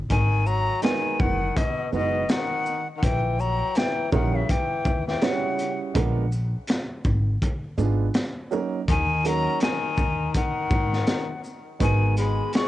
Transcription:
0.10 0.68 G#1 medium
0.10 0.48 D#3 medium
0.10 0.48 G#5 loud
0.10 kick medium
0.10 closed hi-hat medium
0.46 0.82 F#3 medium
0.46 0.83 A#5 loud
0.46 shaker medium
0.82 1.20 D#3 medium
0.82 1.36 G#3 medium
0.82 1.36 B3 medium
0.82 1.37 D#4 medium
0.82 1.37 F#4 medium
0.82 1.37 B4 medium
0.82 1.22 G#5 loud
0.82 snare loud
0.82 closed hi-hat medium
1.19 1.48 F#1 medium
1.19 1.58 D#3 medium
1.19 1.59 F#5 medium
1.19 kick medium
1.19 shaker soft
1.57 1.93 B2 medium
1.57 1.93 D#5 medium
1.57 kick medium
1.57 closed hi-hat medium
1.92 2.22 F#1 medium
1.92 2.31 B2 medium
1.92 2.20 G#3 medium
1.92 2.20 B3 medium
1.92 2.20 D#4 medium
1.92 2.21 F#4 medium
1.92 2.21 B4 medium
1.92 2.32 D#5 medium
1.92 shaker medium
2.29 2.87 D#3 medium
2.29 2.88 F#5 medium
2.29 snare loud
2.29 closed hi-hat medium
2.66 shaker medium
2.96 3.04 D#3 medium
2.96 3.05 F#5 medium
3.03 3.61 A#1 loud
3.03 3.41 E3 medium
3.03 3.42 G5 medium
3.03 kick medium
3.03 closed hi-hat medium
3.39 3.77 F#3 medium
3.39 3.79 A#5 medium
3.39 shaker medium
3.75 4.11 E3 medium
3.75 4.13 G5 medium
3.75 snare loud
3.75 closed hi-hat medium
4.12 4.41 A#1 loud
4.12 4.35 D#3 medium
4.12 4.39 G3 medium
4.12 4.40 C#4 medium
4.12 4.40 E4 medium
4.12 4.40 F#4 medium
4.12 4.40 A#4 medium
4.12 4.37 F#5 medium
4.12 kick medium
4.12 shaker soft
4.34 4.51 C#3 medium
4.34 4.52 E5 medium
4.49 5.07 E3 medium
4.49 5.08 G5 medium
4.49 kick medium
4.49 closed hi-hat medium
4.85 5.14 D#2 medium
4.85 kick medium
4.85 shaker medium
5.07 5.24 E3 medium
5.07 5.26 G5 medium
5.07 snare soft
5.21 5.80 C#3 medium
5.21 5.95 G3 medium
5.21 5.95 C#4 medium
5.21 5.95 E4 medium
5.21 5.96 F#4 medium
5.21 5.30 B4 medium
5.21 5.81 F#5 medium
5.21 snare loud
5.21 closed hi-hat medium
5.30 5.99 C#5 medium
5.59 closed hi-hat medium
5.59 shaker medium
5.94 6.53 A#1 medium
5.94 6.22 G#3 medium
5.94 6.22 B3 medium
5.94 6.22 D4 medium
5.94 6.23 F4 medium
5.94 6.23 A#4 medium
5.94 kick medium
5.94 closed hi-hat medium
6.32 shaker medium
6.68 snare loud
6.68 closed hi-hat medium
7.05 7.34 G#1 medium
7.05 kick medium
7.05 shaker soft
7.42 kick medium
7.42 closed hi-hat medium
7.78 8.07 G#1 medium
7.78 8.05 G#3 medium
7.78 8.05 B3 medium
7.78 8.06 D4 medium
7.78 8.06 F4 medium
7.78 8.06 G#4 medium
7.78 shaker medium
8.14 snare loud
8.14 closed hi-hat medium
8.51 8.78 F#3 medium
8.51 8.79 A#3 medium
8.51 8.79 C#4 medium
8.51 8.79 D#4 medium
8.51 8.79 A#4 medium
8.51 shaker medium
8.88 9.46 D#2 medium
8.88 9.27 D#3 medium
8.88 9.28 G#5 loud
8.88 kick medium
8.88 closed hi-hat medium
9.24 9.69 F#3 medium
9.24 9.62 F#3 medium
9.24 9.69 A#3 medium
9.24 9.70 C#4 soft
9.24 9.70 D#4 soft
9.24 9.70 A#4 medium
9.24 9.62 A#5 loud
9.24 closed hi-hat medium
9.24 shaker medium
9.60 10.31 D#3 medium
9.60 10.31 G#5 medium
9.60 snare loud
9.60 closed hi-hat medium
9.97 10.27 D#2 medium
9.97 kick medium
9.97 shaker medium
10.34 11.41 D#3 medium
10.34 11.41 F#5 medium
10.34 kick medium
10.34 closed hi-hat medium
10.70 11.00 G#2 medium
10.70 kick loud
10.70 shaker medium
10.93 snare soft
11.07 snare loud
11.07 closed hi-hat medium
11.44 shaker medium
11.80 12.38 G#1 medium
11.80 12.15 D#3 medium
11.80 12.68 G#3 medium
11.80 12.68 B3 medium
11.80 12.68 D#4 medium
11.80 12.68 F#4 medium
11.80 12.68 B4 medium
11.80 12.16 G#5 medium
11.80 kick medium
11.80 closed hi-hat medium
12.17 12.51 G#3 medium
12.17 12.52 B5 medium
12.17 closed hi-hat medium
12.17 shaker medium
12.53 12.68 G#3 medium
12.53 12.68 C#6 loud
12.53 snare loud
12.53 closed hi-hat medium

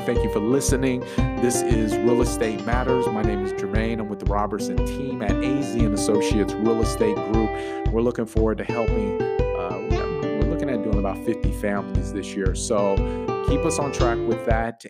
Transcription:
0.00 0.14 C3 medium
0.00 1.54 G3 soft
0.00 0.15 G4 medium
0.00 0.49 D5 medium
0.15 0.65 C3 medium
0.15 1.19 A#4 medium
0.15 kick medium
0.51 1.17 C4 soft
0.69 1.16 C3 medium
0.69 kick medium
1.01 1.69 C5 soft
1.18 1.67 C3 medium
1.18 1.51 C4 loud
1.18 kick medium
1.37 1.71 G4 medium
1.53 1.69 C4 soft
1.53 1.71 F4 medium
1.71 2.18 D2 medium
1.71 2.40 D4 medium
1.71 kick medium
1.91 2.24 F4 medium
2.07 2.23 A#4 medium
2.22 2.69 D2 medium
2.22 kick medium
2.26 2.42 G4 medium
2.42 2.58 F4 medium
2.55 3.57 G3 soft
2.55 3.05 G4 medium
2.72 3.21 D2 medium
2.72 2.88 D5 medium
2.72 kick medium
2.88 3.06 A#4 medium
3.06 3.22 G4 medium
3.24 3.72 D2 medium
3.24 3.53 F#4 loud
3.24 kick medium
3.53 4.07 G4 loud
3.58 5.29 G3 soft
3.75 4.23 G2 medium
3.75 kick medium
4.26 4.74 G2 medium
4.26 kick medium
4.59 5.09 B3 soft
4.77 5.25 G2 medium
4.77 5.78 B4 soft
4.77 kick medium
5.10 5.44 B3 medium
5.29 5.77 G2 medium
5.29 5.59 D4 loud
5.29 kick medium
5.45 5.62 G4 medium
5.60 5.79 G3 soft
5.60 5.80 F4 medium
5.79 6.27 C3 medium
5.79 6.48 D4 medium
5.79 kick medium
5.97 6.14 G4 medium
6.14 6.31 A#4 medium
6.31 6.79 C3 medium
6.31 6.47 G4 medium
6.31 kick medium
6.48 6.64 G4 medium
6.64 7.15 E4 soft
6.64 7.00 G4 medium
6.83 7.30 C3 medium
6.83 7.52 D5 medium
6.83 kick medium
7.00 7.16 A#4 medium
7.16 7.84 E4 medium
7.16 7.32 G4 medium
7.34 7.82 C3 medium
7.34 7.85 G4 loud
7.34 kick medium
7.86 8.34 G2 medium
7.86 kick medium
8.37 8.85 G2 medium
8.37 kick medium
8.69 9.39 A4 medium
8.88 9.36 G2 medium
8.88 9.19 B3 soft
8.88 kick medium
9.20 9.90 G4 medium
9.39 9.88 G2 medium
9.39 9.70 B4 medium
9.39 kick medium
9.70 10.41 A4 medium
9.91 10.38 G2 medium
9.91 10.74 G4 medium
9.91 kick medium
10.22 10.93 D4 medium
10.42 10.89 G2 medium
10.42 kick medium
10.74 11.25 B3 soft
10.93 11.40 G2 medium
10.93 11.93 B4 soft
10.93 kick medium
11.27 12.97 B3 soft
11.44 11.92 G2 medium
11.44 kick medium
11.77 14.00 G3 soft
11.95 12.43 G2 medium
11.95 kick medium
12.46 12.93 G2 medium
12.46 kick medium
12.78 13.48 A4 medium
12.97 13.45 G2 medium
12.97 13.28 B3 soft
12.97 kick medium
13.28 13.99 G4 medium
13.48 13.80 F2 medium
13.48 13.81 B4 loud
13.48 kick medium
13.81 14.00 E2 medium
13.81 14.00 A4 medium
14.00 14.47 D2 medium
14.00 14.31 D3 medium
14.00 14.32 F4 medium
14.00 kick medium
14.31 14.64 C4 medium
14.50 14.64 D2 medium
14.50 kick medium

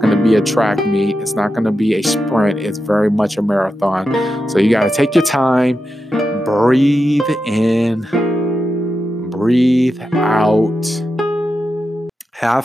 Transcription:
0.00 4.05 C3 soft
0.00 0.72 F4 medium
0.05 2.04 D#3 medium
0.05 2.06 A#3 medium
0.05 2.06 D4 medium
0.78 1.72 G4 medium
2.05 4.09 D#3 soft
2.05 4.10 A#3 soft
2.05 4.10 D4 soft
4.06 8.11 C3 soft
4.11 6.11 D#3 soft
4.11 6.12 A#3 soft
4.11 4.76 A#4 medium
4.82 5.14 D5 medium
5.16 6.10 D#5 medium
6.12 8.12 D#3 soft
6.12 8.13 A#3 soft
6.12 8.15 D4 soft
6.19 7.19 D5 medium
7.20 7.96 C5 medium
8.13 10.14 F3 soft
8.13 10.14 A#3 soft
8.13 10.15 D#4 medium
8.18 10.16 G#4 soft
10.12 12.10 E3 soft
10.12 12.10 D4 soft
10.12 12.10 F#4 soft
10.18 11.18 G#4 soft
11.19 12.10 G#4 medium

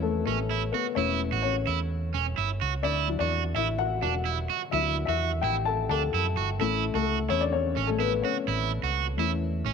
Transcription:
0.00 0.23 E2 medium
0.00 0.03 A3 soft
0.00 0.25 A3 medium
0.00 0.73 B3 medium
0.00 0.96 C#4 medium
0.00 0.95 E4 medium
0.00 0.24 A4 medium
0.00 0.72 B4 medium
0.00 0.95 C#5 loud
0.25 0.70 A1 medium
0.25 0.70 A3 medium
0.25 0.38 C#4 medium
0.25 0.74 A4 medium
0.51 0.61 E4 medium
0.72 0.95 B3 medium
0.72 0.85 F#4 medium
0.72 0.97 B4 medium
0.95 1.29 E1 medium
0.95 2.80 A3 medium
0.95 1.40 C#4 medium
0.95 2.80 E4 medium
0.95 1.19 E4 medium
0.95 1.41 C#5 medium
1.32 1.65 A1 medium
1.32 1.54 F#4 medium
1.42 2.58 C#4 medium
1.42 2.56 C#5 medium
1.67 2.11 E2 medium
1.67 1.78 E4 medium
2.14 2.36 E1 medium
2.14 2.25 C#4 medium
2.38 2.60 G1 medium
2.38 2.49 E4 medium
2.61 2.83 C#2 medium
2.61 2.72 F#4 medium
2.83 3.17 D2 medium
2.83 3.06 D4 medium
2.83 3.07 E4 loud
2.83 3.16 D5 medium
3.08 4.70 F#3 soft
3.08 3.20 D4 soft
3.08 3.55 E4 medium
3.19 3.53 E2 medium
3.19 3.53 D4 medium
3.19 3.42 F#4 medium
3.19 3.52 D5 medium
3.54 3.99 A1 medium
3.54 3.67 E4 medium
3.54 3.78 E4 medium
3.54 3.76 E5 medium
3.78 4.01 F#4 medium
3.78 4.00 F#5 loud
4.02 4.46 E1 medium
4.02 4.13 D4 medium
4.02 4.46 F#4 medium
4.02 4.46 F#5 medium
4.25 4.37 E4 medium
4.50 4.61 F#4 medium
4.71 5.06 D2 loud
4.71 5.39 F#3 medium
4.71 5.39 D4 soft
4.71 5.06 E4 medium
4.71 4.95 E4 loud
4.71 5.04 E5 medium
5.05 5.41 E2 medium
5.05 5.41 E4 medium
5.05 5.30 F#4 medium
5.05 5.43 E5 medium
5.41 5.87 A1 medium
5.41 5.55 E4 medium
5.41 5.65 G4 medium
5.41 5.66 G5 medium
5.65 5.89 A4 medium
5.65 5.88 A5 loud
5.89 6.11 D2 medium
5.89 6.01 D4 medium
5.89 6.34 A4 medium
5.89 6.33 A5 loud
6.14 6.35 F#2 medium
6.14 6.25 E4 medium
6.37 6.59 G1 medium
6.37 6.48 F#4 medium
6.59 6.93 A1 medium
6.59 6.94 A3 medium
6.59 7.27 C#4 medium
6.59 6.83 E4 loud
6.59 7.28 E4 medium
6.59 6.92 A4 medium
6.94 7.28 C#2 medium
6.94 7.28 A3 medium
6.94 7.18 F#4 medium
6.94 7.31 A4 medium
7.29 7.74 E2 medium
7.29 7.42 C#4 medium
7.29 7.41 E4 medium
7.29 7.41 C#5 medium
7.41 7.53 D4 medium
7.41 7.54 D5 medium
7.52 7.87 C#4 medium
7.52 7.89 C#5 loud
7.77 8.21 A1 medium
7.77 7.88 C#4 medium
7.87 8.00 A3 medium
7.87 8.00 A4 medium
7.99 8.23 B3 medium
7.99 8.12 E4 medium
7.99 8.24 B4 medium
8.22 9.16 C#4 medium
8.22 8.36 F#4 medium
8.22 9.74 C#5 medium
8.48 8.80 A1 loud
8.48 8.70 E4 loud
8.83 9.16 C#2 medium
8.83 9.06 F#4 medium
9.17 9.62 E2 medium
9.17 9.74 A3 soft
9.17 9.74 C#4 soft
9.17 9.74 E4 medium
9.17 9.30 E4 medium
9.65 9.74 A1 medium
9.65 9.74 C#4 medium

